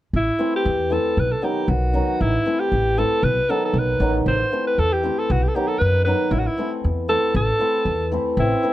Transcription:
0.13 0.29 A1 medium
0.13 0.51 E4 medium
0.39 0.89 E3 medium
0.39 0.58 A3 medium
0.39 0.58 C4 medium
0.39 0.59 E4 medium
0.56 0.94 G4 medium
0.65 0.96 E2 medium
0.90 1.22 E3 medium
0.90 1.10 A3 soft
0.90 1.10 C4 soft
0.90 1.10 E4 medium
0.90 1.21 A4 medium
1.17 1.33 B1 medium
1.17 1.33 B4 medium
1.32 1.46 A4 medium
1.42 1.92 D#3 medium
1.42 1.93 F#3 soft
1.42 1.62 B3 medium
1.42 1.62 D#4 medium
1.42 1.71 G4 medium
1.68 1.99 B1 medium
1.68 2.23 F#4 medium
1.93 2.25 D#3 medium
1.93 2.25 F#3 medium
1.93 2.13 B3 soft
1.93 2.13 D#4 medium
2.21 2.36 A1 medium
2.21 2.61 E4 medium
2.45 2.96 E3 soft
2.45 2.65 A3 medium
2.45 2.65 C4 soft
2.45 2.65 E4 medium
2.60 3.00 G4 medium
2.72 3.03 A1 medium
2.97 3.28 E3 medium
2.97 3.17 A3 medium
2.97 3.17 C4 medium
2.97 3.17 E4 medium
2.97 3.25 A4 medium
3.23 3.38 B1 medium
3.23 3.52 B4 medium
3.49 3.99 D#3 medium
3.49 3.99 F#3 medium
3.49 3.68 B3 medium
3.49 3.69 D#4 medium
3.49 3.63 A4 medium
3.65 3.80 A4 medium
3.73 3.97 B1 medium
3.79 4.16 B4 medium
4.00 4.23 A1 medium
4.00 4.31 D#3 medium
4.00 4.31 F#3 medium
4.00 4.20 B3 medium
4.00 4.20 D#4 medium
4.26 4.41 A1 medium
4.26 4.64 C5 medium
4.52 5.02 E3 medium
4.52 4.71 A3 medium
4.52 4.71 C4 medium
4.52 4.72 E4 medium
4.67 4.81 B4 medium
4.78 5.09 E2 medium
4.78 4.94 A4 medium
4.93 5.20 G4 medium
5.03 5.34 E3 medium
5.03 5.23 A3 medium
5.03 5.23 C4 medium
5.03 5.23 E4 medium
5.19 5.33 A4 medium
5.30 5.45 B1 medium
5.30 5.45 F#4 medium
5.43 5.50 G4 medium
5.48 5.56 A4 medium
5.55 6.05 D#3 medium
5.55 6.05 F#3 soft
5.55 5.74 B3 medium
5.55 5.75 D#4 medium
5.55 5.69 G4 medium
5.68 5.80 A4 medium
5.78 6.12 F#2 medium
5.78 6.04 B4 loud
6.05 6.37 D#3 medium
6.05 6.37 F#3 medium
6.05 6.26 B3 soft
6.05 6.26 D#4 medium
6.05 6.33 B4 medium
6.31 6.47 A1 medium
6.31 6.41 E4 medium
6.39 6.49 F#4 medium
6.47 6.72 E4 medium
6.57 7.07 E3 medium
6.57 6.77 A3 medium
6.57 6.77 C4 medium
6.57 6.78 E4 medium
6.84 7.15 E2 medium
7.08 7.40 E3 medium
7.08 7.28 A3 soft
7.08 7.28 C4 medium
7.08 7.29 E4 medium
7.08 7.33 A4 loud
7.35 7.50 A1 loud
7.35 8.09 A4 loud
7.59 8.10 E3 medium
7.59 7.79 A3 medium
7.59 7.80 C4 medium
7.59 7.80 E4 medium
7.85 8.16 E2 medium
8.12 8.43 E3 medium
8.12 8.31 A3 medium
8.12 8.31 C4 medium
8.12 8.32 E4 medium
8.37 8.53 A1 medium
8.37 8.73 C4 medium
8.37 8.73 E4 medium
8.63 8.73 E3 medium
8.63 8.73 A3 medium
8.63 8.73 C4 medium
8.63 8.73 E4 medium

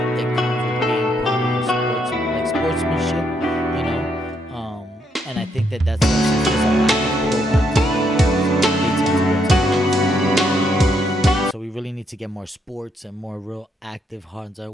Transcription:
0.00 1.19 B2 medium
0.00 0.36 F#3 medium
0.00 0.37 A3 soft
0.00 0.80 B3 medium
0.00 0.37 D#4 medium
0.00 0.81 D#4 medium
0.00 0.35 F#4 medium
0.00 0.37 F#4 medium
0.00 0.82 A4 medium
0.36 0.80 A3 soft
0.36 0.80 D#4 soft
0.36 0.80 F#4 soft
0.36 0.78 F#4 medium
0.80 1.67 B2 medium
0.80 1.66 A3 medium
0.80 1.63 B3 medium
0.80 1.63 D#4 medium
0.80 1.68 D#4 medium
0.80 1.64 A4 medium
0.80 1.22 A4 medium
1.23 1.64 B2 medium
1.23 1.65 G4 medium
1.66 2.08 B2 medium
1.66 2.53 F#3 medium
1.66 2.54 A3 medium
1.66 2.50 B3 medium
1.66 2.50 F#4 medium
1.66 2.13 F#4 medium
1.66 2.55 F#4 medium
1.66 2.50 D#5 medium
2.11 2.51 D#2 medium
2.11 5.12 E4 medium
2.54 3.37 E2 medium
2.54 3.81 B2 medium
2.54 2.98 E3 medium
2.54 2.98 B3 medium
2.54 3.37 D4 medium
2.54 2.98 D4 medium
2.54 3.37 E4 medium
2.54 3.37 G4 medium
2.54 2.96 G4 medium
2.97 3.41 B3 soft
2.97 3.42 D4 soft
2.97 3.41 G4 soft
3.41 4.24 E2 medium
3.41 3.84 E3 medium
3.41 3.85 B3 medium
3.41 4.24 D4 medium
3.41 3.84 D4 medium
3.41 4.25 E4 medium
3.41 4.25 F#4 medium
3.41 3.83 G4 medium
3.84 4.29 B3 soft
3.84 4.29 D4 soft
3.84 4.28 G4 soft
5.15 snare soft
5.36 high tom soft
5.58 mid tom medium
5.80 floor tom medium
6.00 7.93 D2 loud
6.00 7.29 A2 medium
6.00 7.72 C#3 medium
6.00 9.52 D3 medium
6.00 6.85 D3 medium
6.00 6.88 F#3 medium
6.00 6.85 A3 medium
6.00 6.88 A3 medium
6.00 7.72 C#4 medium
6.00 6.85 C#4 medium
6.00 6.90 C#4 medium
6.00 6.91 F#4 medium
6.00 6.85 F#4 medium
6.00 9.45 A4 medium
6.00 11.51 F#5 medium
6.00 9.46 A5 medium
6.00 kick loud
6.00 crash medium
6.00 ride medium
6.24 snare soft
6.45 6.87 F#3 medium
6.45 6.89 F#4 medium
6.45 ride medium
6.88 7.72 D3 medium
6.88 8.62 F#3 medium
6.88 7.71 A3 medium
6.88 8.20 A3 medium
6.88 7.73 A3 medium
6.88 7.72 C#4 medium
6.88 7.72 F#4 medium
6.88 8.19 F#4 medium
6.88 7.72 A4 medium
6.88 snare loud
6.88 ride medium
7.32 ride medium
7.54 kick medium
7.76 9.47 D3 medium
7.76 8.58 A3 medium
7.76 8.60 B3 medium
7.76 8.59 D4 medium
7.76 9.47 D4 medium
7.76 8.59 E4 medium
7.76 8.64 B4 loud
7.76 8.59 C#5 medium
7.76 kick medium
7.76 ride medium
8.19 9.02 F#2 medium
8.19 8.63 A3 soft
8.19 8.63 F#4 medium
8.19 kick medium
8.19 ride medium
8.62 9.06 F#3 medium
8.62 9.46 A3 medium
8.62 9.07 A3 medium
8.62 9.47 A3 medium
8.62 9.46 D4 medium
8.62 9.05 F#4 medium
8.62 9.46 A4 medium
8.62 9.46 C#5 medium
8.62 snare medium
8.62 ride medium
9.06 9.46 F#2 loud
9.06 9.50 A3 soft
9.06 9.50 F#4 medium
9.06 ride medium
9.49 11.51 G2 loud
9.49 10.77 G2 medium
9.49 11.21 C#3 medium
9.49 10.77 D3 medium
9.49 10.32 F#3 medium
9.49 10.34 F#3 medium
9.49 10.36 B3 medium
9.49 10.33 B3 medium
9.49 11.21 C#4 medium
9.49 10.33 F#4 medium
9.49 11.51 F#4 medium
9.49 11.51 B4 medium
9.49 11.51 B5 medium
9.49 kick loud
9.49 ride medium
9.72 snare soft
9.93 ride medium
10.37 11.20 F#3 medium
10.37 11.21 F#3 medium
10.37 11.51 B3 medium
10.37 11.20 B3 medium
10.37 11.20 F#4 medium
10.37 11.27 F#4 medium
10.37 snare loud
10.37 ride medium
10.80 kick medium
10.80 ride medium
11.23 11.51 B2 medium
11.23 11.51 G3 medium
11.23 11.51 B3 medium
11.23 11.51 D4 medium
11.23 11.51 G4 medium
11.23 11.51 F#5 medium
11.23 kick medium
11.23 ride medium

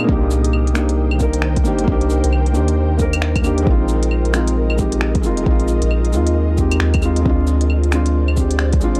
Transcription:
0.00 0.11 A#2 medium
0.00 0.10 C4 medium
0.00 0.09 D#4 medium
0.00 0.11 F4 medium
0.00 0.10 G#4 medium
0.00 0.11 A#4 medium
0.04 3.63 D#3 medium
0.04 0.72 A#3 medium
0.04 0.73 D4 medium
0.04 7.21 A#4 medium
0.04 3.63 G5 medium
0.09 1.66 C2 loud
0.09 0.74 D#4 medium
0.09 0.75 G4 loud
0.09 3.63 C5 medium
0.09 kick loud
0.31 cabasa medium
0.44 closed hi-hat medium
0.53 claves soft
0.67 closed hi-hat soft
0.74 1.17 A#3 medium
0.74 1.18 D4 medium
0.74 1.19 D#4 medium
0.74 finger snap loud
0.74 cabasa medium
0.78 1.20 G4 medium
0.89 closed hi-hat medium
1.11 claves medium
1.18 1.62 A#3 medium
1.18 1.63 D4 medium
1.18 1.64 D#4 medium
1.18 1.64 A#4 medium
1.18 kick medium
1.18 cabasa medium
1.33 closed hi-hat medium
1.42 finger snap loud
1.56 kick loud
1.56 closed hi-hat soft
1.63 1.86 G1 medium
1.63 1.82 A#3 loud
1.63 1.85 D4 medium
1.63 1.86 D#4 medium
1.63 1.87 G4 loud
1.63 cabasa medium
1.79 closed hi-hat medium
1.84 2.22 C2 loud
1.84 2.51 A#3 loud
1.84 2.52 D4 medium
1.84 kick loud
1.89 2.53 D#4 medium
1.89 2.55 G4 loud
2.01 closed hi-hat soft
2.10 cabasa medium
2.24 2.56 C2 loud
2.24 closed hi-hat medium
2.33 claves soft
2.46 closed hi-hat soft
2.52 3.66 D#2 medium
2.52 2.96 A#3 medium
2.52 2.97 D4 medium
2.52 2.98 D#4 medium
2.52 cabasa medium
2.56 2.99 G4 medium
2.68 closed hi-hat medium
2.97 3.40 A#3 medium
2.97 3.42 D4 medium
2.97 3.43 D#4 medium
2.97 3.43 A#4 medium
2.97 kick medium
2.97 cabasa medium
3.13 closed hi-hat medium
3.13 claves medium
3.22 finger snap loud
3.36 kick loud
3.36 closed hi-hat soft
3.36 claves medium
3.42 3.64 A#3 medium
3.42 3.64 D4 medium
3.42 3.65 D#4 medium
3.42 cabasa medium
3.42 claves soft
3.46 3.66 G4 loud
3.58 closed hi-hat medium
3.62 4.30 G#3 loud
3.62 4.31 C4 medium
3.62 9.00 F4 medium
3.62 7.21 D#5 medium
3.67 5.25 A#1 loud
3.67 4.32 D#4 medium
3.67 4.34 F4 loud
3.67 kick loud
3.89 cabasa medium
4.03 closed hi-hat medium
4.11 claves soft
4.25 closed hi-hat soft
4.32 4.75 G#3 medium
4.32 4.76 C4 medium
4.32 4.77 D#4 medium
4.32 4.78 F4 medium
4.32 finger snap loud
4.32 cabasa medium
4.47 closed hi-hat medium
4.70 claves medium
4.77 5.20 G#3 medium
4.77 5.21 C4 medium
4.77 5.22 D#4 medium
4.77 5.22 G4 medium
4.77 kick medium
4.77 cabasa medium
4.92 closed hi-hat medium
5.01 finger snap loud
5.15 kick loud
5.15 closed hi-hat soft
5.22 5.44 F1 medium
5.22 5.41 G#3 loud
5.22 5.44 C4 medium
5.22 5.44 D#4 medium
5.22 cabasa medium
5.26 5.45 F4 loud
5.37 closed hi-hat medium
5.43 5.81 A#1 loud
5.43 6.09 G#3 loud
5.43 6.11 C4 medium
5.43 kick loud
5.48 6.12 D#4 medium
5.48 6.13 F4 loud
5.60 closed hi-hat soft
5.68 cabasa medium
5.82 6.14 A#1 loud
5.82 closed hi-hat medium
5.91 claves soft
6.05 closed hi-hat soft
6.12 6.58 D#2 medium
6.12 6.55 G#3 medium
6.12 6.56 C4 medium
6.12 6.57 D#4 medium
6.12 6.58 F4 medium
6.12 cabasa medium
6.27 closed hi-hat medium
6.56 6.79 D#2 medium
6.56 7.00 G#3 medium
6.56 7.00 C4 medium
6.56 7.01 D#4 medium
6.56 kick medium
6.56 cabasa medium
6.60 7.02 G4 medium
6.71 closed hi-hat medium
6.71 claves medium
6.80 7.24 D#2 loud
6.80 finger snap loud
6.94 kick loud
6.94 closed hi-hat soft
6.94 claves medium
7.01 7.20 G#3 medium
7.01 7.23 C4 medium
7.01 7.24 D#4 medium
7.01 7.24 F4 loud
7.01 cabasa medium
7.01 claves soft
7.16 closed hi-hat medium
7.22 7.88 G#3 loud
7.22 7.90 C4 medium
7.26 8.83 D2 loud
7.26 7.91 D4 medium
7.26 7.92 F4 loud
7.26 9.00 C5 medium
7.26 9.00 D5 medium
7.26 kick loud
7.47 cabasa medium
7.61 closed hi-hat medium
7.70 claves soft
7.83 closed hi-hat soft
7.91 8.34 G#3 medium
7.91 8.35 C4 medium
7.91 8.36 D4 medium
7.91 finger snap loud
7.91 cabasa medium
7.95 8.37 F4 medium
8.06 closed hi-hat medium
8.28 claves soft
8.36 8.78 G#3 medium
8.36 8.80 C4 medium
8.36 8.80 D4 medium
8.36 kick medium
8.36 cabasa medium
8.40 8.81 G4 medium
8.51 closed hi-hat medium
8.59 finger snap loud
8.73 kick loud
8.73 closed hi-hat soft
8.80 9.00 G#1 medium
8.80 8.99 G#3 medium
8.80 9.00 C4 medium
8.80 9.00 D4 medium
8.80 cabasa medium
8.84 9.00 F4 loud
8.95 closed hi-hat medium

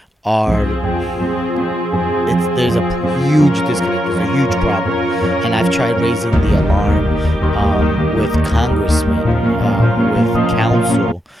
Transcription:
0.47 0.55 F2 soft
0.47 6.29 F3 medium
0.47 0.83 C4 soft
0.47 6.29 F4 medium
0.47 0.83 G#4 soft
0.47 3.36 G#4 soft
0.47 3.36 C5 medium
0.47 taiko soft
0.84 0.92 F2 soft
0.84 1.19 C4 soft
0.84 1.19 G#4 soft
0.84 3.00 G5 soft
1.20 1.28 F2 soft
1.20 1.56 C4 soft
1.20 1.55 G#4 soft
1.56 1.65 F2 soft
1.56 1.92 C4 soft
1.56 1.93 G#4 soft
1.93 2.01 F2 soft
1.93 2.30 C4 soft
1.93 4.09 G#4 soft
1.93 2.30 G#4 soft
1.93 4.09 G#5 soft
2.30 2.38 F2 soft
2.30 2.66 C4 soft
2.30 2.66 G#4 soft
2.67 2.75 F2 soft
2.67 3.02 C4 soft
2.67 3.02 G#4 soft
3.03 3.11 F2 soft
3.03 3.39 C4 soft
3.03 3.39 G#4 soft
3.40 3.48 F2 soft
3.40 3.76 C#4 soft
3.40 6.30 A#4 medium
3.40 3.76 A#4 soft
3.40 6.33 C#5 medium
3.76 3.84 F2 soft
3.76 4.12 C#4 soft
3.76 4.12 A#4 soft
4.13 4.21 F2 soft
4.13 4.48 C#4 soft
4.13 4.49 A#4 soft
4.49 4.57 F2 soft
4.49 4.86 C#4 soft
4.49 4.86 A#4 soft
4.86 4.94 F2 soft
4.86 5.21 C#4 soft
4.86 5.22 A#4 soft
5.22 5.30 F2 soft
5.22 5.59 C#4 soft
5.22 5.59 A#4 soft
5.59 5.67 F2 soft
5.59 5.94 C#4 soft
5.59 5.94 A#4 soft
5.95 6.03 F2 soft
5.95 6.32 C#4 soft
5.95 6.32 A#4 soft
6.31 6.40 D#2 soft
6.31 6.44 D#2 medium
6.31 6.49 D#3 soft
6.31 9.21 G3 medium
6.31 9.21 D#4 medium
6.31 9.21 G4 soft
6.31 11.13 A#4 medium
6.31 9.21 D#5 medium
6.31 taiko soft
6.31 impact soft
6.50 6.58 D#2 soft
6.50 6.62 D#3 medium
6.50 6.58 A#3 soft
6.69 6.76 D#2 soft
6.69 6.80 D#2 soft
6.69 6.76 G3 soft
6.87 6.94 D#2 soft
6.87 6.98 D#2 medium
6.87 7.04 D#3 soft
7.05 7.13 D#2 soft
7.05 7.17 D#3 soft
7.05 7.13 A#3 soft
7.23 7.31 D#2 soft
7.23 7.35 D#2 medium
7.23 7.32 G3 soft
7.42 7.49 D#2 soft
7.42 7.54 D#2 medium
7.42 7.59 D#3 soft
7.42 9.58 C6 soft
7.60 7.68 D#2 soft
7.60 7.72 D#2 soft
7.60 7.68 A#3 soft
7.78 7.86 D#2 soft
7.78 7.90 D#2 medium
7.78 7.97 D#3 soft
7.97 8.04 D#2 soft
7.97 8.08 D#3 soft
7.97 8.05 A#3 soft
8.15 8.22 D#2 soft
8.15 8.27 D#3 soft
8.15 8.24 G3 soft
8.33 8.40 D#2 soft
8.33 8.45 D#2 medium
8.33 8.51 D#3 soft
8.51 8.59 D#2 soft
8.51 8.63 D#2 soft
8.51 8.60 A#3 soft
8.70 8.78 D#2 soft
8.70 8.81 D#2 medium
8.70 8.78 G3 soft
8.88 8.99 D#2 medium
8.88 8.96 D#2 soft
8.88 9.06 D#3 soft
9.07 9.18 D#2 soft
9.07 9.14 D#2 soft
9.07 9.15 A#3 soft
9.23 9.36 A#2 medium
9.23 9.33 A#2 soft
9.23 11.13 F3 medium
9.23 9.43 F3 soft
9.23 11.13 C#4 medium
9.23 11.13 F4 soft
9.23 11.13 F5 medium
9.43 9.51 A#2 soft
9.43 9.54 A#3 soft
9.43 9.51 C#4 soft
9.60 9.72 A#2 soft
9.60 9.69 A#2 soft
9.60 9.70 A#3 soft
9.80 9.91 A#2 medium
9.80 9.88 A#2 soft
9.80 9.98 F3 soft
9.97 10.06 A#2 soft
9.97 10.09 A#3 soft
9.97 10.07 C#4 soft
10.16 10.27 A#2 soft
10.16 10.25 A#2 soft
10.16 10.24 A#3 soft
10.35 10.46 A#2 medium
10.35 10.43 A#2 soft
10.35 10.52 F3 soft
10.35 11.13 D#5 soft
10.35 11.13 D#6 soft
10.53 10.64 A#2 medium
10.53 10.61 A#2 soft
10.53 10.61 C#4 soft
10.71 10.82 A#2 medium
10.71 10.79 A#2 soft
10.71 10.89 F3 soft
10.89 10.98 A#2 soft
10.89 11.00 A#3 soft
10.89 10.97 C#4 soft
11.08 11.13 A#2 soft
11.08 11.13 A#3 soft

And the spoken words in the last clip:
are. It's there's a huge disconnect. There's a huge problem, and I've tried raising the alarm um, with congressmen, um, with council,